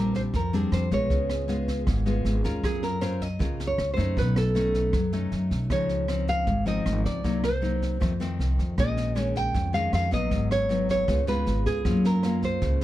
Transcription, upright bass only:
Already playing: A#1
0.33 F2
0.72 F2
0.91 A#1
1.10 C#2
1.87 G#1
2.25 G#1
2.45 D#2
2.64 F#2
3.40 C#2
3.78 C#2
3.98 F#2
4.17 B1
4.93 F#2
5.32 F#2
5.51 B1
5.70 C#2
6.48 G#1
6.86 G#1
7.05 C#2
7.25 C2
8.02 F2
8.39 C2
8.59 F2
8.78 A#1
9.54 F2
9.93 F2
10.13 A#1
10.32 G#1
11.08 C#2
11.47 G#1
11.66 C#2
11.85 F#2
12.62 C#2

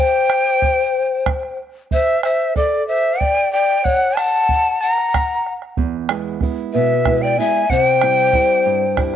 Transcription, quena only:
Already playing: G5
1.92 E5
2.24 E5
2.57 D5
2.88 E5
3.20 G5
3.53 G5
3.84 F#5
4.16 A5
4.81 A#5
6.73 E5
7.22 G5
7.38 G#5
7.70 F#5
7.86 G5

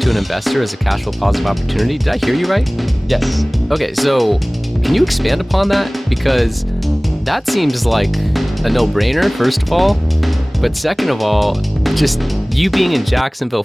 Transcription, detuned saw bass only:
0.03 A#1
0.90 A#1
1.56 F1
1.79 A#1
2.66 A#1
2.88 F1
3.00 F1
3.32 D2
3.54 A#1
4.41 A#1
5.07 F1
5.29 A#1
6.17 A#1
6.38 F1
6.52 F1
6.83 D2
7.04 G#1
7.92 G#1
8.58 D#1
8.79 G#1
9.67 G#1
9.89 D#2
10.01 D#2
10.33 C2
10.55 G#1
11.43 G#1
12.08 D#1
12.30 G#1
13.17 C2

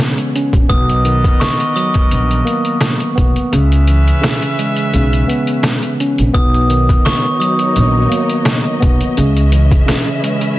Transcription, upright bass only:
0.53 A#1
0.70 B1
2.12 A#1
3.18 B1
3.53 C#2
4.94 B1
6.19 A#1
6.35 B1
7.76 A#1
8.83 B1
9.18 C#2

